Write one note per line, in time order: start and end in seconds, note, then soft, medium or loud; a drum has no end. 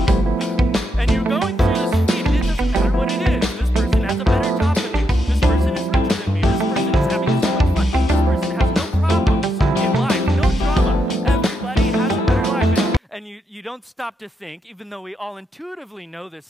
0.00 0.25 C4 medium
0.00 0.24 F4 medium
0.08 0.33 G1 loud
0.08 0.19 F3 medium
0.08 0.22 G3 loud
0.08 0.19 A3 medium
0.08 0.19 B3 medium
0.08 0.19 E4 loud
0.08 kick loud
0.08 closed hi-hat medium
0.08 tambourine medium
0.26 0.74 F3 medium
0.26 0.74 A3 medium
0.26 0.74 B3 medium
0.26 0.74 E4 loud
0.41 muted clean electric guitar stroke soft
0.41 closed hi-hat medium
0.41 tambourine soft
0.59 0.66 A1 soft
0.59 0.71 B3 medium
0.59 kick loud
0.74 0.82 A1 soft
0.74 muted clean electric guitar stroke soft
0.74 snare loud
0.74 closed hi-hat medium
0.74 tambourine medium
0.94 1.18 A1 medium
1.08 1.38 F3 medium
1.08 1.38 A3 medium
1.08 1.22 A3 medium
1.08 1.38 B3 medium
1.08 1.38 E4 medium
1.08 kick medium
1.08 snare soft
1.08 closed hi-hat medium
1.08 tambourine soft
1.26 1.38 A3 medium
1.42 1.50 G2 medium
1.42 1.56 G3 loud
1.42 closed hi-hat medium
1.59 1.71 G2 medium
1.59 1.89 F3 loud
1.59 1.89 A3 loud
1.59 1.89 B3 loud
1.59 1.89 E4 loud
1.59 kick medium
1.59 snare soft
1.75 muted clean electric guitar stroke soft
1.75 closed hi-hat medium
1.75 tambourine medium
1.93 2.05 F2 loud
1.93 2.05 A3 medium
1.93 snare soft
2.08 2.48 F3 medium
2.08 2.48 A3 medium
2.08 2.49 B3 medium
2.08 2.49 E4 medium
2.08 snare loud
2.08 closed hi-hat medium
2.08 tambourine loud
2.26 2.38 A1 loud
2.26 2.38 D4 medium
2.26 kick loud
2.26 snare soft
2.41 2.55 F1 medium
2.41 muted clean electric guitar stroke soft
2.41 open hi-hat medium
2.41 tambourine medium
2.59 2.72 F#1 medium
2.59 2.72 B3 loud
2.75 3.01 G1 loud
2.75 2.86 F3 loud
2.75 2.89 G3 medium
2.75 2.86 A3 medium
2.75 2.86 B3 medium
2.75 2.86 E4 loud
2.75 closed hi-hat medium
2.75 tambourine medium
2.93 3.42 F3 medium
2.93 3.42 A3 medium
2.93 3.42 B3 medium
2.93 3.42 E4 loud
3.08 muted clean electric guitar stroke soft
3.08 closed hi-hat medium
3.08 tambourine medium
3.26 3.33 B1 soft
3.26 3.38 B3 medium
3.26 kick medium
3.41 3.50 B1 medium
3.41 muted clean electric guitar stroke soft
3.41 snare loud
3.41 closed hi-hat medium
3.41 tambourine medium
3.61 3.85 B1 medium
3.75 4.05 F3 medium
3.75 4.05 A3 medium
3.75 3.89 A3 medium
3.75 4.05 B3 medium
3.75 4.06 E4 medium
3.75 closed hi-hat medium
3.75 tambourine soft
3.93 4.05 A3 medium
3.93 kick loud
4.09 4.17 G2 soft
4.09 4.23 G3 loud
4.09 closed hi-hat medium
4.09 tambourine soft
4.26 4.39 G2 medium
4.26 4.56 F3 loud
4.26 4.56 A3 loud
4.26 4.56 B3 loud
4.26 4.56 E4 loud
4.26 muted clean electric guitar stroke soft
4.26 kick loud
4.26 snare soft
4.43 closed hi-hat medium
4.43 tambourine medium
4.60 4.73 F2 loud
4.60 4.72 A3 medium
4.60 snare soft
4.75 4.93 E4 medium
4.75 4.93 A4 medium
4.75 muted clean electric guitar stroke soft
4.75 snare loud
4.75 closed hi-hat medium
4.75 tambourine loud
4.94 5.05 A1 medium
4.94 5.06 D4 medium
4.94 5.09 D4 medium
4.94 5.08 G4 medium
4.94 snare soft
5.09 5.22 C2 medium
5.09 5.23 B3 medium
5.09 5.27 B3 medium
5.09 5.26 F4 medium
5.09 kick loud
5.09 open hi-hat medium
5.09 tambourine medium
5.27 5.39 C#2 loud
5.27 5.59 A3 medium
5.27 5.59 D4 medium
5.42 5.67 D2 loud
5.42 5.58 F3 medium
5.42 5.53 F3 loud
5.42 5.53 G3 medium
5.42 5.53 C4 medium
5.42 5.59 C4 medium
5.42 5.56 D4 medium
5.42 5.53 E4 loud
5.42 5.59 E4 medium
5.42 5.59 G4 medium
5.42 kick loud
5.42 closed hi-hat medium
5.42 tambourine medium
5.42 muted conga soft
5.60 6.09 F3 medium
5.60 6.09 G3 medium
5.60 6.09 C4 medium
5.60 6.09 E4 loud
5.60 muted clean electric guitar stroke soft
5.76 muted clean electric guitar stroke soft
5.76 closed hi-hat medium
5.76 tambourine medium
5.76 high conga medium
5.94 6.00 G2 soft
5.94 6.06 F3 medium
5.94 6.06 C4 medium
5.94 6.05 C4 medium
5.94 6.05 E4 medium
5.94 6.05 A4 medium
5.94 kick medium
6.10 6.17 G2 soft
6.10 muted clean electric guitar stroke soft
6.10 snare loud
6.10 closed hi-hat medium
6.10 tambourine medium
6.10 muted conga soft
6.26 6.52 G2 medium
6.26 muted clean electric guitar stroke soft
6.26 high conga medium
6.43 6.73 F3 medium
6.43 6.55 F3 medium
6.43 6.73 G3 medium
6.43 6.57 A3 medium
6.43 6.55 C4 medium
6.43 6.73 C4 medium
6.43 6.56 E4 medium
6.43 6.73 G4 medium
6.43 6.56 G4 medium
6.43 kick medium
6.43 snare soft
6.43 open hi-hat medium
6.43 tambourine soft
6.43 low conga medium
6.60 6.72 F3 soft
6.60 6.73 A3 medium
6.60 6.72 C4 medium
6.60 6.72 E4 medium
6.60 6.72 G4 medium
6.76 6.83 D3 medium
6.76 6.92 F3 medium
6.76 6.90 G3 loud
6.76 6.92 C4 loud
6.76 6.92 E4 medium
6.76 6.92 G4 medium
6.76 closed hi-hat medium
6.76 tambourine soft
6.93 7.06 D3 loud
6.93 7.23 F3 loud
6.93 7.23 G3 loud
6.93 7.23 C4 loud
6.93 7.23 E4 loud
6.93 kick medium
6.93 snare soft
7.10 muted clean electric guitar stroke soft
7.10 closed hi-hat medium
7.10 tambourine medium
7.10 high conga medium
7.27 7.39 C3 loud
7.27 7.39 F3 medium
7.27 7.40 A3 medium
7.27 7.39 C4 medium
7.27 7.38 E4 medium
7.27 7.38 G4 medium
7.27 snare soft
7.42 7.83 F3 medium
7.42 7.59 F3 medium
7.42 7.83 G3 medium
7.42 7.83 C4 medium
7.42 7.59 C4 medium
7.42 7.83 E4 medium
7.42 7.59 E4 medium
7.42 7.60 G4 loud
7.42 snare loud
7.42 closed hi-hat medium
7.42 tambourine loud
7.42 muted conga soft
7.42 high conga medium
7.60 7.72 F2 loud
7.60 7.73 D4 medium
7.60 kick loud
7.60 muted conga soft
7.76 7.89 C2 medium
7.76 muted clean electric guitar stroke soft
7.76 open hi-hat medium
7.76 tambourine medium
7.76 high conga medium
7.76 low conga medium
7.93 8.06 C#2 loud
7.93 8.05 F3 medium
7.93 8.05 C4 medium
7.93 8.06 C4 medium
7.93 8.05 E4 medium
7.93 8.05 G4 medium
8.08 8.34 D2 loud
8.08 8.25 F3 medium
8.08 8.20 F3 loud
8.08 8.20 G3 medium
8.08 8.25 C4 medium
8.08 8.20 C4 medium
8.08 8.23 D4 medium
8.08 8.20 D4 loud
8.08 8.26 E4 loud
8.08 8.26 G4 loud
8.08 closed hi-hat medium
8.08 tambourine medium
8.08 muted conga soft
8.27 8.75 F3 medium
8.27 8.75 G3 medium
8.27 8.76 C4 medium
8.27 8.76 E4 loud
8.27 muted clean electric guitar stroke soft
8.27 muted conga soft
8.42 muted clean electric guitar stroke medium
8.42 closed hi-hat medium
8.42 tambourine medium
8.42 high conga medium
8.60 8.67 F2 soft
8.60 8.72 F3 medium
8.60 8.72 C4 medium
8.60 8.73 C4 medium
8.60 8.72 E4 medium
8.60 8.71 A4 medium
8.60 kick medium
8.76 8.84 F2 medium
8.76 muted clean electric guitar stroke soft
8.76 snare loud
8.76 closed hi-hat medium
8.76 tambourine medium
8.76 muted conga soft
8.93 9.18 F2 loud
8.93 muted clean electric guitar stroke medium
8.93 muted conga soft
8.93 high conga medium
9.08 9.22 F3 medium
9.08 9.40 F3 medium
9.08 9.40 G3 medium
9.08 9.24 A3 medium
9.08 9.22 C4 medium
9.08 9.40 C4 medium
9.08 9.22 E4 medium
9.08 9.40 F4 medium
9.08 9.22 G4 medium
9.08 closed hi-hat medium
9.08 low conga medium
9.26 9.39 F3 medium
9.26 9.40 A3 medium
9.26 9.38 C4 medium
9.26 9.38 E4 medium
9.26 9.38 G4 medium
9.26 kick loud
9.42 9.50 D3 soft
9.42 9.57 G3 loud
9.42 muted clean electric guitar stroke soft
9.42 closed hi-hat medium
9.42 muted conga soft
9.60 9.72 D3 medium
9.60 9.90 F3 loud
9.60 9.90 G3 loud
9.60 9.90 C4 loud
9.60 9.90 E4 loud
9.60 muted clean electric guitar stroke medium
9.60 kick medium
9.60 snare soft
9.60 muted conga soft
9.76 9.92 F3 loud
9.76 9.92 C4 medium
9.76 9.92 E4 loud
9.76 9.92 G4 loud
9.76 closed hi-hat medium
9.76 tambourine medium
9.76 high conga medium
9.93 10.06 C3 loud
9.93 10.07 A3 medium
9.93 muted clean electric guitar stroke soft
9.93 snare soft
10.09 10.26 F3 medium
10.09 10.50 F3 medium
10.09 10.50 G3 medium
10.09 10.26 C4 medium
10.09 10.50 C4 medium
10.09 10.26 E4 medium
10.09 10.50 G4 medium
10.09 10.26 G4 medium
10.09 muted clean electric guitar stroke medium
10.09 snare loud
10.09 closed hi-hat medium
10.09 tambourine loud
10.09 muted conga soft
10.09 high conga medium
10.27 10.39 F2 loud
10.27 10.40 D4 medium
10.27 snare soft
10.43 10.56 F1 medium
10.43 10.57 C4 medium
10.43 muted clean electric guitar stroke soft
10.43 kick loud
10.43 open hi-hat medium
10.43 tambourine medium
10.43 high conga medium
10.43 low conga medium
10.60 10.73 F#1 loud
10.60 10.72 F3 medium
10.60 10.72 C4 medium
10.60 10.72 E4 medium
10.60 10.72 G4 medium
10.75 11.01 G1 loud
10.75 10.92 F3 medium
10.75 10.87 F3 loud
10.75 10.90 G3 medium
10.75 10.87 A3 medium
10.75 10.92 B3 medium
10.75 10.87 B3 loud
10.75 10.92 E4 loud
10.75 10.87 E4 loud
10.75 10.93 A4 medium
10.75 kick loud
10.75 closed hi-hat medium
10.75 tambourine medium
10.94 11.43 F3 medium
10.94 11.43 A3 medium
10.94 11.43 B3 medium
10.94 11.43 D4 loud
10.94 muted clean electric guitar stroke soft
11.10 muted clean electric guitar stroke medium
11.10 closed hi-hat medium
11.10 tambourine medium
11.10 high conga medium
11.27 11.34 G2 soft
11.27 11.40 F3 medium
11.27 11.39 F3 soft
11.27 11.39 B3 medium
11.27 11.39 E4 medium
11.27 11.39 B4 medium
11.27 kick loud
11.42 muted clean electric guitar stroke soft
11.42 snare loud
11.42 closed hi-hat loud
11.42 tambourine medium
11.60 muted clean electric guitar stroke soft
11.60 high conga medium
11.76 11.89 F3 medium
11.76 12.06 F3 medium
11.76 12.06 A3 medium
11.76 11.90 A3 medium
11.76 11.89 B3 medium
11.76 12.07 B3 medium
11.76 12.07 D4 medium
11.76 11.89 E4 medium
11.76 11.89 A4 medium
11.76 kick loud
11.76 snare soft
11.76 open hi-hat medium
11.76 tambourine soft
11.76 low conga medium
11.93 12.06 F3 medium
11.93 12.07 A3 medium
11.93 12.05 B3 medium
11.93 12.05 E4 medium
11.93 12.05 A4 medium
12.09 12.18 G2 medium
12.09 12.30 F3 medium
12.09 12.24 G3 medium
12.09 12.31 B3 medium
12.09 12.31 E4 medium
12.09 12.31 A4 medium
12.09 closed hi-hat medium
12.09 muted conga soft
12.27 12.39 G2 medium
12.27 12.57 F3 loud
12.27 12.57 A3 loud
12.27 12.57 B3 loud
12.27 12.57 E4 loud
12.27 kick loud
12.27 snare soft
12.27 muted conga soft
12.43 muted clean electric guitar stroke soft
12.43 closed hi-hat medium
12.43 tambourine medium
12.43 high conga medium
12.60 12.73 F2 loud
12.60 12.72 F3 medium
12.60 12.74 A3 loud
12.60 12.72 B3 medium
12.60 12.72 E4 medium
12.60 12.72 A4 medium
12.60 snare soft
12.76 12.97 F3 medium
12.76 12.97 A3 medium
12.76 12.97 B3 medium
12.76 12.97 E4 medium
12.76 12.97 F4 medium
12.76 12.97 A4 medium
12.76 snare loud
12.76 closed hi-hat medium
12.76 tambourine loud
12.76 muted conga soft
12.76 high conga medium